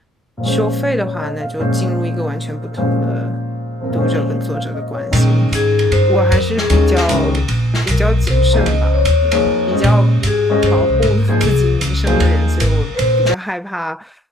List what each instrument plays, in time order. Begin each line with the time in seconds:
0.37 upright piano A#2 F3
0.43 upright piano G#3 C#4
0.48 upright piano C5
1.01 upright piano C#5
1.21 upright piano D#5
1.40 upright piano F5
1.59 upright piano A#2 F3 G#3 C#4 C5
2.77 upright piano A#2 F3 G#3 C#4 C5
3.81 upright piano F3 C4 A#4
3.90 upright piano A#2 F3
3.95 upright piano G#3 C#4
4.01 upright piano C5
4.54 upright piano F5
4.74 upright piano D#5
4.93 upright piano C#5
5.11 upright bass A#2, upright piano D#3 G#3 C#4 A#4 G5, ride
5.51 upright bass G#2, vibraphone G#4, hi-hat pedal, ride
5.79 ride
5.91 upright bass G2, vibraphone C5, ride
6.31 upright bass F2, vibraphone A#4, ride
6.57 vibraphone G#4, snare
6.70 upright bass D#2, upright piano D#3 G#3 C#4 G4 A#4, hi-hat pedal, ride
6.96 snare, ride
7.08 upright bass C#2, upright piano D#3 G#3 C#4 G4 A#4, hi-hat pedal, ride
7.35 ride
7.48 upright bass A#1, ride
7.74 snare
7.87 upright bass B1, vibraphone A#4, hi-hat pedal, ride
8.27 upright bass C2, vibraphone C5, ride
8.53 upright piano F3 A#3 D#4 G#4 C5, vibraphone D#5
8.66 upright bass C#2, ride
8.84 vibraphone C5
8.94 vibraphone C#5
9.05 upright bass D#2, hi-hat pedal, ride
9.31 upright piano F3 A#3 D#4 G#4 C#5, ride
9.45 upright bass F2
9.71 upright piano G#3 C#4 G4 C5 D#5
9.84 upright bass A#2, ride
10.20 upright bass G#2, vibraphone G4, hi-hat pedal, ride
10.27 vibraphone G#4
10.50 upright piano G#3 C#4 G4 C5 D#5
10.63 upright bass G2, vibraphone C5, ride
10.76 upright bass D#2
10.89 upright bass C2
11.02 upright bass G#2, vibraphone A#4, ride
11.28 upright piano F3 A#3 D#4 G#4 C5, vibraphone G#4
11.41 upright bass C2, hi-hat pedal, ride
11.81 upright bass C#2, hi-hat pedal, ride
12.06 upright piano F3 A#3 D#4 G#4 C5, ride
12.20 upright bass D#2, ride
12.60 upright bass G#1, vibraphone A#4, hi-hat pedal, ride
12.94 vibraphone B4 C5
12.99 upright bass A#1, ride
13.25 snare